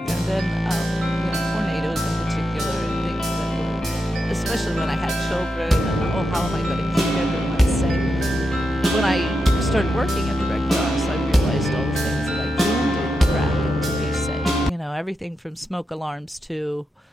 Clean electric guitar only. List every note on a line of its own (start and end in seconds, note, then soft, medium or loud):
0.00 0.70 A3 soft
0.00 1.02 C4 soft
0.07 1.95 A2 medium
0.39 2.26 E3 soft
0.71 2.58 G3 soft
1.02 1.64 C4 soft
1.33 3.19 E4 medium
1.65 2.89 C4 soft
1.96 3.82 A2 medium
2.27 4.12 E3 medium
2.58 4.45 G3 medium
2.89 3.50 C4 medium
3.20 5.07 E4 medium
3.51 4.76 C4 soft
3.82 5.39 A2 medium
4.13 6.01 E3 medium
4.45 6.33 G3 medium
4.77 5.39 C4 medium
5.08 6.94 E4 medium
5.40 6.64 C4 medium
5.71 7.27 A2 medium
6.02 7.89 E3 medium
6.33 8.21 G3 medium
6.64 7.26 C4 medium
6.95 8.83 E4 medium
7.27 8.51 C4 soft
7.58 9.15 C3 soft
7.89 9.46 E3 medium
8.21 9.77 G3 soft
8.52 9.15 C4 medium
8.83 10.40 E4 medium
9.15 10.39 C4 medium
9.47 11.02 C3 medium
9.77 11.33 E3 medium
10.08 11.33 G3 medium
10.39 11.01 C4 medium
10.70 11.33 E4 medium
11.01 11.36 C4 medium
11.33 11.63 D3 medium
11.64 13.19 D3 medium
11.95 13.51 A3 medium
12.27 12.87 C4 medium
12.58 14.14 F4 medium
12.88 14.13 C4 medium
13.20 13.50 D3 medium
13.51 14.69 D3 medium
13.83 14.69 A3 medium
14.14 14.69 C4 medium
14.45 14.69 F4 medium